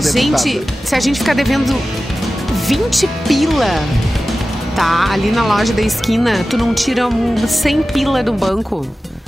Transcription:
Already playing: B1 B2 F#3
0.16 B1 B2 F#3, snare, ride
0.43 ride
0.68 kick, ride
0.94 B1 B2 F#3, ride
1.20 B1 B2 F#3, snare, ride
1.45 A2 A3 E4 A4, kick, ride
1.71 B1 B2 F#3, kick, crash
1.84 A2 A3 E4
1.97 B1 B2 F#3, ride
2.09 F#2 F#3 C#4 F#4, kick
2.22 snare, ride
2.37 B1 B2 F#3
2.48 A2 A3 E4 A4, kick, ride
2.73 B1 B2 F#3, kick, ride
2.99 E2 E3 B3 E4, ride
3.25 snare, ride
3.50 A1 A2 E3 A3, kick, crash
3.76 A1 A2 E3 A3, kick
4.02 B1 B2 F#3, ride
4.15 E2 E3 B3, kick
4.28 B1 B2 F#3, snare, ride
4.41 A1 A2 E3, kick
4.53 B1 B2 F#3 B3, ride
4.79 ride
5.05 D2 D3 A3, kick, ride
5.20 B1 B2 F#3
5.32 D2 D3 A3, snare
5.44 B1 B2 F#3 B3, mid tom
5.57 snare
5.70 floor tom
5.82 A1 B4, kick, open hi-hat
5.99 A4
6.33 A4, snare, open hi-hat
6.50 A#4
6.59 E1, kick
6.85 G#4, open hi-hat
7.11 E1, kick
7.29 F#4
7.36 D#5, snare, open hi-hat
7.51 snare
7.63 E1 D5, kick
7.89 G1, kick, open hi-hat
8.41 snare, open hi-hat

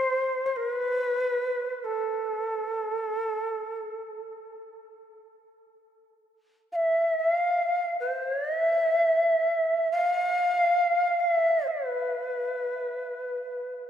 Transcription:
Already playing: C5
0.46 C5
0.56 A#4
0.69 B4
1.84 A4
6.72 E5 F5
7.20 E5
7.33 F5
8.00 C5
8.29 C#5
8.61 E5
9.92 F5
11.19 F5
11.31 E5
11.67 B4

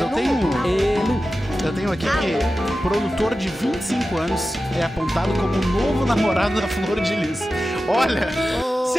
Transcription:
0.00 E2 G5
0.16 G#5, muted upright bass stroke
0.25 D2, snare, hi-hat pedal, ride
0.29 A5
0.41 D3 G3 C#4 F#4 B5, kick, ride
0.52 B1, ride
0.56 C#6
0.68 muted upright bass stroke, kick
0.72 E5
0.79 F#1, hi-hat pedal, ride
0.83 G5
0.95 D3 G3 C#4 F#4 B5, muted upright bass stroke, ride
1.05 E1 A5, ride
1.21 snare
1.26 E5
1.32 G1, hi-hat pedal, ride
1.41 snare
1.48 D3 G3 C#4 F#4, snare
1.59 B1, ride
1.87 E2, hi-hat pedal
2.03 C#5, snare
2.13 G2 F3 A#3 E4 G4, kick, crash
2.18 D5
2.34 F5
2.40 D2 A5, hi-hat pedal, ride
2.56 G3 C4 F4 A4 D6, ride
2.67 E2 C6, snare, ride
2.83 A5, kick
2.94 F2 F5, hi-hat pedal, ride
3.13 E5
3.20 G2 F3 A#3 E4 G4, ride
3.36 muted upright bass stroke
3.47 A2, hi-hat pedal, ride
3.62 F3 A#3 E4 G4, ride
3.73 G2, ride
3.90 G5, snare, ride
4.00 E2 F5, hi-hat pedal, ride
4.17 ride
4.27 D2 F3 A#3 E4 G4 A5, ride
4.54 C2 G5, hi-hat pedal, ride
4.71 snare
4.81 A#1, ride
5.00 C6
5.08 A1, hi-hat pedal, ride
5.12 A#5
5.24 F#3 B3 E4 G#4, ride
5.35 G#1 D6, ride
5.52 snare
5.62 F#1 C6, hi-hat pedal, ride
5.78 F#3 B3 E4 G#4, snare, ride
5.90 G#1
6.05 snare
6.16 D2 E4, snare, hi-hat pedal
6.32 floor tom
6.43 C#2 F#4, kick, crash
6.59 snare
6.70 D#2, hi-hat pedal, ride
6.85 E3 A#3 D#4 F#4, snare, ride
6.97 G#2 E4
7.24 F#2, hi-hat pedal, ride
7.41 G#4
7.50 E2 F#3 B3 E4 F#4 G#4, ride
7.77 D#2, hi-hat pedal, ride
7.93 F#3 B3 E4 G#4, ride
8.03 C#2 D#4
8.21 ride
8.31 B1, hi-hat pedal, ride
8.35 E4
8.48 ride
8.57 E1 F#3 B3 E4 G#4

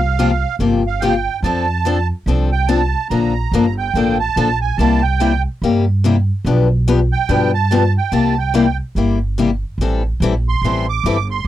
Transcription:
Already playing: C2 F5
0.19 C3 F3 A#3 F4 G4
0.59 G1 C3 F3 A#3 F4 G4
0.87 F5
1.00 C3 F3 A#3 F4 G4 G5
1.43 F2 F3 C4 D4 A4 A5
1.85 F3 C4 D4 A4
2.26 C2 F3 C4 D4 A4
2.52 G5
2.68 F3 C4 D4 A4 A5
3.10 A#1 D3 F3 A#3 D4 A4 A#5
3.52 G1 D3 F3 A#3 D4 A4
3.78 G5
3.94 A1 D3 F3 A#3 D4 A4
4.20 A5
4.36 A#1 D3 F3 A#3 D4 A4
4.61 G#5
4.77 C2 C3 G3 A#3 E4 G4 A5
5.02 G5
5.20 C3 G3 A#3 E4 G4
5.62 G2 C3 G3 A#3 E4 G4
6.04 C3 G3 A#3 E4 G4
6.45 B1 B2 F3 B3 D4 G4 B4
6.88 B2 F3 B3 D4 G4 B4
7.12 G5
7.29 G2 B2 F3 B3 D4 G4 B4
7.54 A5
7.71 B2 F3 B3 D4 G4 B4
7.98 G5
8.12 C2 C3 G3 A#3 E4 G4 A5
8.38 G5
8.54 C3 G3 A#3 E4 G4
8.95 G1 C3 G3 A#3 E4 G4
9.38 C3 G3 A#3 E4 G4
9.78 A1 E3 G3 C4
9.82 E4 A4
10.20 A#1 E3 G3 C4 E4 A4
10.49 C6
10.62 A1 E3 G3 C4 E4
10.66 A4
10.89 D6
11.04 G1 E3 G3 C4 E4 A4
11.31 C6

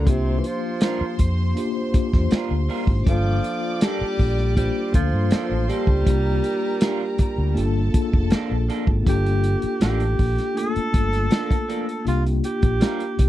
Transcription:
Already playing: D3
0.04 C2 A#3 D4 F4 G4 C5 C6, kick, closed hi-hat
0.09 C3
0.38 E3
0.44 F3, closed hi-hat
0.81 G3 D4 F4 A#4, snare, closed hi-hat
1.01 muted fingered electric bass stroke
1.19 F2, kick, closed hi-hat
1.55 A#3 D4 F4 G4, closed hi-hat
1.92 A#3 D4 F4 G4, muted fingered electric bass stroke, kick, closed hi-hat
2.13 E2, kick, snare
2.31 G3 D4 F4 A#4, muted fingered electric bass stroke, snare, closed hi-hat
2.51 D2
2.69 G3 D4 F4 A#4, open hi-hat
2.87 G#1, kick
3.05 G1 F3 A3 D4 F4 A4 D5 D6, kick, closed hi-hat
3.11 A#3
3.44 closed hi-hat
3.81 F3 G3 A#3 D4 A4, snare, closed hi-hat
4.01 muted fingered electric bass stroke
4.19 A#1, kick, open hi-hat
4.38 snare
4.55 G3 A#3 D4 F4 C5, kick, closed hi-hat
4.92 D2 F3 A#3 D4 F4 A4 C5 C6, kick, closed hi-hat
5.13 G2
5.31 F3 A#3 D4 A4, muted fingered electric bass stroke, snare, closed hi-hat
5.51 A1
5.68 F3 G3 A#3 D4 A4, closed hi-hat
5.87 C#2, kick
6.05 C2 A#3 D4 F4 G4 A#4 A#5, kick, closed hi-hat
6.44 closed hi-hat
6.81 G3 D4 F4 A#4, snare, closed hi-hat
7.18 muted fingered electric bass stroke, kick, closed hi-hat
7.38 D2
7.54 G1 A#3 D4 F4 A4 A5, closed hi-hat
7.93 A#3 D4 F4 G#4, muted fingered electric bass stroke, kick, closed hi-hat
8.02 A4
8.13 F1, kick
8.30 F3 A#3 D4 A4, muted fingered electric bass stroke, snare, closed hi-hat
8.51 A#1
8.68 F3 A#3 D4 A4, closed hi-hat
8.87 G#1, kick
9.04 G1 A#3 D4 F4 A4, kick, closed hi-hat
9.09 G4
9.26 closed hi-hat
9.44 closed hi-hat
9.62 muted fingered electric bass stroke, closed hi-hat
9.81 A1 F3 A#3 D4 G4 A4, snare, closed hi-hat
10.00 closed hi-hat
10.19 A#1, kick, open hi-hat
10.38 snare, closed hi-hat
10.54 A3 D4 F4 A4, closed hi-hat
10.61 A#3
10.76 muted fingered electric bass stroke, closed hi-hat
10.94 G1, kick, closed hi-hat
11.13 snare, closed hi-hat
11.31 F3 A#3 D4 A4, snare, closed hi-hat
11.51 kick, closed hi-hat
11.68 F3 A#3 D4 A4, closed hi-hat
11.89 closed hi-hat
12.04 C2 A#3 D4 F4 G4, closed hi-hat
12.26 closed hi-hat
12.44 G4, closed hi-hat
12.62 A#1, kick, closed hi-hat
12.80 G3 D4 F4 A#4, snare, closed hi-hat
13.00 closed hi-hat
13.19 C2, kick, closed hi-hat

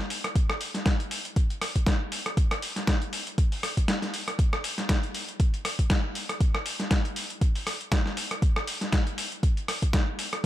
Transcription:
0.10 open hi-hat
0.24 cross-stick, closed hi-hat
0.35 kick, closed hi-hat
0.50 cross-stick
0.61 open hi-hat
0.75 snare, closed hi-hat
0.86 kick, snare, closed hi-hat
1.00 closed hi-hat
1.11 open hi-hat
1.25 closed hi-hat
1.36 kick, closed hi-hat
1.50 closed hi-hat
1.62 cross-stick, open hi-hat
1.76 kick, closed hi-hat
1.86 kick, snare, closed hi-hat
2.12 open hi-hat
2.26 cross-stick, closed hi-hat
2.37 kick, closed hi-hat
2.51 cross-stick, closed hi-hat
2.62 open hi-hat
2.76 snare, closed hi-hat
2.87 kick, snare, closed hi-hat
3.02 closed hi-hat
3.13 open hi-hat
3.27 closed hi-hat
3.38 kick, closed hi-hat
3.52 open hi-hat
3.63 cross-stick, open hi-hat
3.77 kick, closed hi-hat
3.88 snare, closed hi-hat
4.02 snare, closed hi-hat
4.14 open hi-hat
4.28 cross-stick, closed hi-hat
4.39 kick, closed hi-hat
4.53 cross-stick
4.64 open hi-hat
4.78 snare, closed hi-hat
4.89 kick, snare, closed hi-hat
5.03 closed hi-hat
5.14 open hi-hat
5.29 closed hi-hat
5.40 kick, closed hi-hat
5.54 closed hi-hat
5.65 cross-stick, open hi-hat
5.79 kick, closed hi-hat
5.90 kick, snare, closed hi-hat
6.15 open hi-hat
6.29 cross-stick, closed hi-hat
6.40 kick, closed hi-hat
6.55 cross-stick
6.66 open hi-hat
6.80 snare, closed hi-hat
6.91 kick, snare, closed hi-hat
7.05 closed hi-hat
7.16 open hi-hat
7.30 closed hi-hat
7.41 kick, closed hi-hat
7.55 open hi-hat
7.67 cross-stick, open hi-hat
7.81 closed hi-hat
7.92 kick, snare, closed hi-hat
8.06 snare
8.17 open hi-hat
8.31 cross-stick, closed hi-hat
8.42 kick, closed hi-hat
8.56 cross-stick
8.67 open hi-hat
8.81 snare, closed hi-hat
8.92 kick, snare, closed hi-hat
9.07 closed hi-hat
9.18 open hi-hat
9.32 closed hi-hat
9.43 kick, closed hi-hat
9.57 closed hi-hat
9.68 cross-stick, open hi-hat
9.82 kick, closed hi-hat
9.93 kick, snare, closed hi-hat
10.19 open hi-hat
10.33 cross-stick, closed hi-hat

